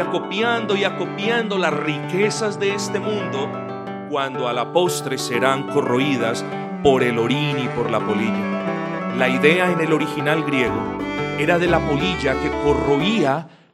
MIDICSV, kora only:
0, 0, Header, 1, 2, 480
1, 0, Start_track
1, 0, Tempo, 664452
1, 24, Time_signature, 4, 2, 24, 8
1, 9588, End_track
2, 0, Start_track
2, 0, Title_t, "Kora"
2, 0, Program_c, 0, 46
2, 0, Note_on_c, 0, 61, 69
2, 0, Note_on_c, 0, 62, 65
2, 0, Note_on_c, 0, 64, 70
2, 0, Note_on_c, 0, 66, 65
2, 0, Note_on_c, 0, 67, 67
2, 0, Note_on_c, 0, 69, 69
2, 0, Note_on_c, 0, 71, 67
2, 30, Note_on_c, 0, 43, 72
2, 73, Note_off_c, 0, 66, 0
2, 147, Note_off_c, 0, 71, 0
2, 169, Note_on_c, 0, 78, 55
2, 213, Note_off_c, 0, 67, 0
2, 265, Note_off_c, 0, 69, 0
2, 271, Note_on_c, 0, 76, 57
2, 411, Note_on_c, 0, 73, 53
2, 454, Note_off_c, 0, 62, 0
2, 514, Note_on_c, 0, 55, 70
2, 558, Note_off_c, 0, 78, 0
2, 644, Note_off_c, 0, 76, 0
2, 647, Note_on_c, 0, 76, 53
2, 756, Note_on_c, 0, 67, 56
2, 877, Note_off_c, 0, 55, 0
2, 885, Note_on_c, 0, 55, 69
2, 986, Note_off_c, 0, 64, 0
2, 1015, Note_off_c, 0, 43, 0
2, 1016, Note_off_c, 0, 55, 0
2, 1124, Note_on_c, 0, 62, 56
2, 1167, Note_off_c, 0, 61, 0
2, 1167, Note_off_c, 0, 73, 0
2, 1235, Note_on_c, 0, 50, 67
2, 1359, Note_off_c, 0, 67, 0
2, 1362, Note_on_c, 0, 67, 55
2, 1394, Note_off_c, 0, 76, 0
2, 1465, Note_off_c, 0, 62, 0
2, 1467, Note_on_c, 0, 62, 61
2, 1596, Note_off_c, 0, 50, 0
2, 1605, Note_on_c, 0, 50, 69
2, 1706, Note_off_c, 0, 67, 0
2, 1709, Note_on_c, 0, 67, 61
2, 1949, Note_on_c, 0, 43, 77
2, 1973, Note_off_c, 0, 50, 0
2, 2079, Note_on_c, 0, 78, 58
2, 2123, Note_off_c, 0, 67, 0
2, 2190, Note_on_c, 0, 76, 56
2, 2312, Note_on_c, 0, 73, 59
2, 2356, Note_off_c, 0, 62, 0
2, 2426, Note_on_c, 0, 55, 73
2, 2469, Note_off_c, 0, 78, 0
2, 2550, Note_off_c, 0, 76, 0
2, 2553, Note_on_c, 0, 76, 59
2, 2663, Note_on_c, 0, 67, 57
2, 2785, Note_off_c, 0, 55, 0
2, 2794, Note_on_c, 0, 55, 71
2, 2933, Note_off_c, 0, 43, 0
2, 2933, Note_off_c, 0, 55, 0
2, 3031, Note_on_c, 0, 62, 55
2, 3074, Note_off_c, 0, 73, 0
2, 3138, Note_on_c, 0, 50, 69
2, 3267, Note_off_c, 0, 67, 0
2, 3270, Note_on_c, 0, 67, 61
2, 3299, Note_off_c, 0, 76, 0
2, 3502, Note_off_c, 0, 50, 0
2, 3511, Note_on_c, 0, 50, 64
2, 3613, Note_off_c, 0, 67, 0
2, 3616, Note_on_c, 0, 67, 57
2, 3749, Note_on_c, 0, 66, 54
2, 3857, Note_on_c, 0, 43, 79
2, 3893, Note_off_c, 0, 50, 0
2, 3993, Note_on_c, 0, 78, 63
2, 4036, Note_off_c, 0, 67, 0
2, 4102, Note_on_c, 0, 76, 61
2, 4230, Note_on_c, 0, 73, 64
2, 4274, Note_off_c, 0, 62, 0
2, 4339, Note_on_c, 0, 55, 78
2, 4382, Note_off_c, 0, 66, 0
2, 4382, Note_off_c, 0, 78, 0
2, 4472, Note_off_c, 0, 76, 0
2, 4475, Note_on_c, 0, 76, 62
2, 4575, Note_on_c, 0, 67, 64
2, 4699, Note_off_c, 0, 55, 0
2, 4707, Note_on_c, 0, 55, 75
2, 4853, Note_off_c, 0, 43, 0
2, 4853, Note_off_c, 0, 55, 0
2, 4951, Note_on_c, 0, 62, 55
2, 4994, Note_off_c, 0, 73, 0
2, 5055, Note_on_c, 0, 50, 74
2, 5184, Note_off_c, 0, 67, 0
2, 5187, Note_on_c, 0, 67, 59
2, 5222, Note_off_c, 0, 76, 0
2, 5298, Note_off_c, 0, 62, 0
2, 5301, Note_on_c, 0, 62, 62
2, 5423, Note_off_c, 0, 50, 0
2, 5432, Note_on_c, 0, 50, 70
2, 5530, Note_off_c, 0, 67, 0
2, 5533, Note_on_c, 0, 67, 60
2, 5671, Note_on_c, 0, 66, 54
2, 5778, Note_on_c, 0, 43, 81
2, 5814, Note_off_c, 0, 50, 0
2, 5845, Note_on_c, 0, 78, 71
2, 5909, Note_on_c, 0, 79, 67
2, 5952, Note_off_c, 0, 66, 0
2, 5968, Note_on_c, 0, 76, 64
2, 6026, Note_on_c, 0, 74, 66
2, 6088, Note_on_c, 0, 73, 63
2, 6131, Note_off_c, 0, 62, 0
2, 6154, Note_off_c, 0, 76, 0
2, 6157, Note_on_c, 0, 76, 70
2, 6211, Note_off_c, 0, 74, 0
2, 6214, Note_on_c, 0, 74, 67
2, 6257, Note_off_c, 0, 73, 0
2, 6265, Note_on_c, 0, 55, 75
2, 6266, Note_on_c, 0, 73, 63
2, 6308, Note_off_c, 0, 78, 0
2, 6327, Note_on_c, 0, 71, 67
2, 6393, Note_off_c, 0, 74, 0
2, 6396, Note_on_c, 0, 74, 66
2, 6440, Note_off_c, 0, 73, 0
2, 6451, Note_on_c, 0, 73, 62
2, 6507, Note_off_c, 0, 76, 0
2, 6510, Note_on_c, 0, 76, 63
2, 6553, Note_off_c, 0, 67, 0
2, 6571, Note_off_c, 0, 74, 0
2, 6574, Note_on_c, 0, 74, 67
2, 6582, Note_off_c, 0, 79, 0
2, 6617, Note_off_c, 0, 73, 0
2, 6627, Note_off_c, 0, 55, 0
2, 6635, Note_on_c, 0, 55, 79
2, 6637, Note_on_c, 0, 78, 75
2, 6691, Note_off_c, 0, 76, 0
2, 6694, Note_on_c, 0, 76, 73
2, 6744, Note_on_c, 0, 73, 61
2, 6775, Note_off_c, 0, 43, 0
2, 6775, Note_off_c, 0, 55, 0
2, 6788, Note_off_c, 0, 74, 0
2, 6815, Note_on_c, 0, 74, 63
2, 6879, Note_off_c, 0, 71, 0
2, 6882, Note_on_c, 0, 71, 62
2, 6928, Note_off_c, 0, 73, 0
2, 6931, Note_on_c, 0, 73, 66
2, 6974, Note_off_c, 0, 74, 0
2, 6985, Note_on_c, 0, 69, 66
2, 6986, Note_on_c, 0, 50, 76
2, 7054, Note_off_c, 0, 71, 0
2, 7057, Note_on_c, 0, 71, 64
2, 7121, Note_on_c, 0, 67, 68
2, 7164, Note_off_c, 0, 78, 0
2, 7172, Note_off_c, 0, 71, 0
2, 7175, Note_on_c, 0, 71, 70
2, 7222, Note_off_c, 0, 69, 0
2, 7225, Note_on_c, 0, 69, 65
2, 7295, Note_off_c, 0, 71, 0
2, 7298, Note_on_c, 0, 71, 71
2, 7355, Note_off_c, 0, 50, 0
2, 7362, Note_off_c, 0, 67, 0
2, 7363, Note_on_c, 0, 50, 72
2, 7365, Note_on_c, 0, 67, 66
2, 7407, Note_off_c, 0, 73, 0
2, 7416, Note_off_c, 0, 69, 0
2, 7419, Note_on_c, 0, 69, 63
2, 7441, Note_off_c, 0, 76, 0
2, 7471, Note_on_c, 0, 66, 71
2, 7515, Note_off_c, 0, 67, 0
2, 7539, Note_on_c, 0, 67, 63
2, 7602, Note_on_c, 0, 64, 62
2, 7659, Note_on_c, 0, 62, 62
2, 7709, Note_on_c, 0, 43, 80
2, 7737, Note_off_c, 0, 50, 0
2, 7752, Note_off_c, 0, 66, 0
2, 7837, Note_off_c, 0, 71, 0
2, 7840, Note_on_c, 0, 71, 59
2, 7942, Note_on_c, 0, 74, 61
2, 8076, Note_on_c, 0, 50, 77
2, 8180, Note_off_c, 0, 71, 0
2, 8183, Note_on_c, 0, 71, 64
2, 8371, Note_off_c, 0, 69, 0
2, 8428, Note_on_c, 0, 55, 73
2, 8429, Note_on_c, 0, 73, 57
2, 8473, Note_off_c, 0, 62, 0
2, 8473, Note_off_c, 0, 74, 0
2, 8559, Note_off_c, 0, 67, 0
2, 8659, Note_off_c, 0, 50, 0
2, 8665, Note_on_c, 0, 62, 61
2, 8668, Note_on_c, 0, 50, 75
2, 8699, Note_off_c, 0, 43, 0
2, 8699, Note_off_c, 0, 55, 0
2, 8734, Note_off_c, 0, 64, 0
2, 8902, Note_on_c, 0, 69, 64
2, 9042, Note_off_c, 0, 62, 0
2, 9045, Note_on_c, 0, 62, 72
2, 9071, Note_off_c, 0, 71, 0
2, 9088, Note_off_c, 0, 73, 0
2, 9287, Note_on_c, 0, 67, 58
2, 9390, Note_on_c, 0, 66, 70
2, 9518, Note_off_c, 0, 66, 0
2, 9521, Note_on_c, 0, 66, 56
2, 9588, Note_off_c, 0, 50, 0
2, 9588, Note_off_c, 0, 62, 0
2, 9588, Note_off_c, 0, 66, 0
2, 9588, Note_off_c, 0, 67, 0
2, 9588, Note_off_c, 0, 69, 0
2, 9588, End_track
0, 0, End_of_file